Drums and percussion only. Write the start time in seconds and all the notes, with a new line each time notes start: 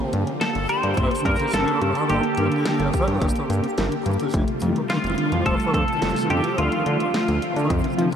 0.13 closed hi-hat
0.27 closed hi-hat
0.41 snare, closed hi-hat
0.55 closed hi-hat
0.69 closed hi-hat
0.83 closed hi-hat
0.97 kick, closed hi-hat
1.11 closed hi-hat
1.25 kick, closed hi-hat
1.39 closed hi-hat
1.53 snare, closed hi-hat
1.68 closed hi-hat
1.82 closed hi-hat
1.95 closed hi-hat
2.10 closed hi-hat
2.23 closed hi-hat
2.37 closed hi-hat
2.52 closed hi-hat
2.65 snare, closed hi-hat
2.80 closed hi-hat
2.94 kick, closed hi-hat
3.08 closed hi-hat
3.22 kick, closed hi-hat
3.36 closed hi-hat
3.50 closed hi-hat
3.64 closed hi-hat
3.78 snare, closed hi-hat
3.92 closed hi-hat
4.06 closed hi-hat
4.20 closed hi-hat
4.34 kick, closed hi-hat
4.48 closed hi-hat
4.62 closed hi-hat
4.76 closed hi-hat
4.90 snare, closed hi-hat
5.04 closed hi-hat
5.18 closed hi-hat
5.32 closed hi-hat
5.46 kick, closed hi-hat
5.60 closed hi-hat
5.74 kick, closed hi-hat
5.88 closed hi-hat
6.02 snare, closed hi-hat
6.16 closed hi-hat
6.30 closed hi-hat
6.44 closed hi-hat
6.58 closed hi-hat
6.72 closed hi-hat
6.86 closed hi-hat
7.00 closed hi-hat
7.14 snare, closed hi-hat
7.28 closed hi-hat
7.42 closed hi-hat
7.56 closed hi-hat
7.70 kick, closed hi-hat
7.84 closed hi-hat
7.99 closed hi-hat